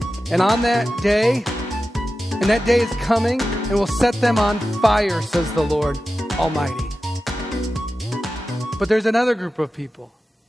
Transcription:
Already playing: sub bass B1, synth pluck B3 D4 F#4 B4
0.02 flute C#6, kick, closed hi-hat, shaker
0.14 closed hi-hat, shaker
0.26 sub bass B2, open hi-hat, shaker
0.38 synth pluck B3 D4 F#4 B4, flute B5, closed hi-hat, shaker
0.50 sub bass B1, flute A5, kick, snare, clap, closed hi-hat, shaker
0.62 closed hi-hat, shaker
0.74 sub bass B2, synth pluck B3 D4 F#4 G#4, open hi-hat, shaker
0.86 flute C#6, closed hi-hat, shaker
0.98 sub bass B1, kick, closed hi-hat, shaker
1.10 closed hi-hat, shaker
1.23 sub bass B2, flute B5, open hi-hat, shaker
1.35 closed hi-hat, shaker
1.46 sub bass B1, synth pluck B3 D4 F#4 B4, kick, snare, clap, closed hi-hat, shaker
1.59 synth pluck B3 D4 F#4 B4, closed hi-hat, shaker
1.71 sub bass C#2, flute A5, open hi-hat, shaker
1.83 closed hi-hat, shaker
1.95 sub bass F#1, synth pluck A3 C#4 F#4 G#4, flute B5, kick, closed hi-hat, shaker
2.07 closed hi-hat, shaker
2.19 sub bass F#2, open hi-hat, shaker
2.31 synth pluck A3 C#4 F#4 G#4, flute A5, closed hi-hat, shaker
2.43 sub bass F#1, flute G#5, kick, snare, clap, closed hi-hat, shaker
2.55 closed hi-hat, shaker
2.68 sub bass F#2, synth pluck A3 C#4 F#4 G#4, open hi-hat, shaker
2.80 flute B5, clap, closed hi-hat, shaker
2.92 sub bass F#1, closed hi-hat, shaker
3.04 closed hi-hat, shaker
3.16 sub bass F#2, flute A5, open hi-hat, shaker
3.28 closed hi-hat, shaker
3.40 sub bass F#1, synth pluck A3 C#4 F#4 G#4, snare, clap, closed hi-hat, shaker
3.52 synth pluck A3 C#4 F#4 G#4, closed hi-hat, shaker
3.64 sub bass E1, open hi-hat, shaker
3.76 closed hi-hat, shaker
3.89 sub bass A1, synth pluck A3 C#4 E4 A4, flute C#6, kick, closed hi-hat, shaker
4.01 closed hi-hat, shaker
4.13 sub bass A2, open hi-hat, shaker
4.25 synth pluck A3 C#4 E4 A4, flute B5, closed hi-hat, shaker
4.37 sub bass A1, flute A5, kick, snare, clap, closed hi-hat, shaker
4.49 closed hi-hat, shaker
4.61 sub bass A2, synth pluck A3 C#4 E4 F#4, open hi-hat, shaker
4.73 flute C#6, closed hi-hat, shaker
4.85 sub bass A1, kick, closed hi-hat, shaker
4.97 closed hi-hat, shaker
5.10 sub bass A2, flute B5, open hi-hat, shaker
5.22 closed hi-hat, shaker
5.34 sub bass A1, synth pluck A3 C#4 E4 A4, kick, snare, clap, closed hi-hat, shaker
5.46 synth pluck A3 C#4 E4 A4, closed hi-hat, shaker
5.58 sub bass C#2, flute A5, open hi-hat, shaker
5.70 closed hi-hat, shaker
5.82 sub bass F#1, synth pluck A#3 C#4 F#4 A#4, flute C#6, kick, closed hi-hat, shaker
5.94 closed hi-hat, shaker
6.06 sub bass F#2, open hi-hat, shaker
6.18 synth pluck A#3 C#4 F#4 A#4, flute A#5, closed hi-hat, shaker
6.30 sub bass F#1, flute F#5, kick, snare, clap, closed hi-hat, shaker
6.43 closed hi-hat, shaker
6.55 sub bass F#2, synth pluck A#3 C#4 F#4 A#4, open hi-hat, shaker
6.67 flute C#6, closed hi-hat, shaker
6.79 sub bass F#1, kick, closed hi-hat, shaker
6.91 closed hi-hat, shaker
7.03 sub bass F#2, flute A#5, open hi-hat, shaker
7.15 closed hi-hat, shaker
7.27 sub bass F#1, synth pluck A#3 C#4 F#4 A#4, kick, snare, clap, closed hi-hat, shaker
7.39 synth pluck A#3 C#4 F#4 A#4, closed hi-hat, shaker
7.51 sub bass B1, synth pluck B3 D4 F#4 B4, open hi-hat, shaker
7.64 closed hi-hat, shaker
7.76 flute C#6, kick, closed hi-hat, shaker
7.88 closed hi-hat, shaker
8.00 sub bass B2, open hi-hat, shaker
8.12 synth pluck B3 D4 F#4 G#4, flute B5, closed hi-hat, shaker
8.24 sub bass B1, flute A5, kick, snare, clap, closed hi-hat, shaker
8.36 closed hi-hat, shaker
8.48 sub bass B2, synth pluck B3 D4 F#4 B4, open hi-hat, shaker
8.60 flute C#6, closed hi-hat, shaker
8.73 sub bass B1, kick, closed hi-hat, shaker
8.84 closed hi-hat, shaker

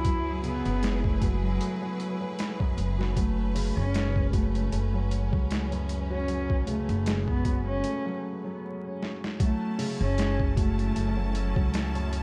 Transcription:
Already playing: upright bass C#2, felt piano F#2 F#3 A3 F#4, string section F#3 E4 G#4 B4, cello E4
0.05 felt piano F#3, kick, closed hi-hat
0.43 felt piano C#3, cello B3, closed hi-hat
0.65 upright bass F#1, closed hi-hat
0.82 felt piano G#3, snare, closed hi-hat
1.04 cello A3, kick
1.21 felt piano F#4, kick, closed hi-hat
1.44 cello F#3
1.60 felt piano A3, closed hi-hat
1.82 felt piano F#3
2.00 closed hi-hat
2.21 felt piano F#3
2.39 snare, closed hi-hat
2.59 felt piano F#2, kick
2.77 upright bass F#1, closed hi-hat
2.99 felt piano F#4, snare
3.16 felt piano F#3, cello A3, string section C#4, kick, closed hi-hat
3.55 felt piano C#3, open hi-hat
3.77 upright bass F#1, cello C#4
3.94 felt piano G#3, snare, closed hi-hat
4.16 kick
4.33 cello A3, felt piano F#4, kick, closed hi-hat
4.55 closed hi-hat
4.72 upright bass F#1, felt piano A3, closed hi-hat
4.93 felt piano F#3
5.11 closed hi-hat
5.32 upright bass C#2, felt piano F#3, kick
5.51 snare, closed hi-hat
5.71 felt piano F#2, closed hi-hat
5.89 closed hi-hat
6.10 cello C#4, felt piano F#4
6.28 felt piano F#3, closed hi-hat
6.50 kick
6.67 felt piano C#3, cello A3, closed hi-hat
6.89 upright bass F#1, closed hi-hat
7.06 felt piano G#3, snare, closed hi-hat
7.28 cello B3, kick
7.45 felt piano F#4, kick, closed hi-hat
7.68 cello C#4
7.84 felt piano A3, closed hi-hat
8.06 felt piano F#3
8.44 felt piano F#3
9.02 snare
9.24 snare
9.39 string section F#3 C#4 E4 A5, felt piano F#3, cello A3, kick, closed hi-hat
9.79 felt piano C#3, open hi-hat
10.01 upright bass F#1, cello C#4
10.18 felt piano G#3, snare, closed hi-hat
10.40 kick
10.56 cello A3, felt piano F#4, kick, closed hi-hat
10.79 closed hi-hat
10.95 upright bass F#1, felt piano A3, closed hi-hat
11.17 felt piano F#3
11.35 closed hi-hat
11.56 upright bass C#2, felt piano F#3, kick
11.74 snare, closed hi-hat
11.95 felt piano F#2, closed hi-hat
12.13 closed hi-hat

